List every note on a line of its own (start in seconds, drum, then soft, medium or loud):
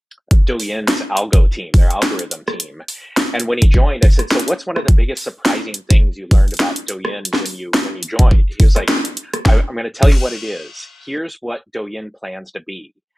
0.31 kick loud
0.31 closed hi-hat medium
0.60 open hi-hat medium
0.88 snare loud
0.88 closed hi-hat medium
1.17 closed hi-hat medium
1.33 kick loud
1.33 closed hi-hat medium
1.74 kick loud
1.74 open hi-hat medium
1.90 closed hi-hat soft
2.02 snare loud
2.02 closed hi-hat medium
2.19 closed hi-hat medium
2.31 closed hi-hat medium
2.48 cross-stick medium
2.60 closed hi-hat medium
2.88 open hi-hat medium
3.17 snare loud
3.17 closed hi-hat medium
3.40 closed hi-hat medium
3.62 kick loud
3.62 closed hi-hat medium
3.74 kick medium
4.03 kick loud
4.03 open hi-hat medium
4.19 cross-stick soft
4.19 closed hi-hat soft
4.31 snare loud
4.39 closed hi-hat medium
4.48 closed hi-hat medium
4.76 cross-stick medium
4.88 kick loud
4.88 closed hi-hat medium
5.17 open hi-hat medium
5.45 snare loud
5.45 closed hi-hat medium
5.74 closed hi-hat medium
5.90 kick loud
5.90 closed hi-hat medium
6.31 kick loud
6.31 open hi-hat medium
6.48 closed hi-hat soft
6.51 closed hi-hat soft
6.54 closed hi-hat soft
6.57 snare loud
6.57 closed hi-hat soft
6.60 closed hi-hat medium
6.76 closed hi-hat medium
6.88 closed hi-hat medium
7.05 cross-stick medium
7.25 closed hi-hat medium
7.33 snare soft
7.46 open hi-hat medium
7.74 snare loud
7.74 closed hi-hat medium
8.03 closed hi-hat medium
8.19 kick loud
8.19 closed hi-hat medium
8.31 kick medium
8.60 kick loud
8.60 open hi-hat medium
8.76 cross-stick soft
8.76 closed hi-hat soft
8.88 snare loud
8.88 closed hi-hat medium
9.05 closed hi-hat medium
9.17 closed hi-hat medium
9.34 cross-stick medium
9.34 closed hi-hat soft
9.46 kick loud
9.46 snare medium
10.03 kick loud
10.03 crash medium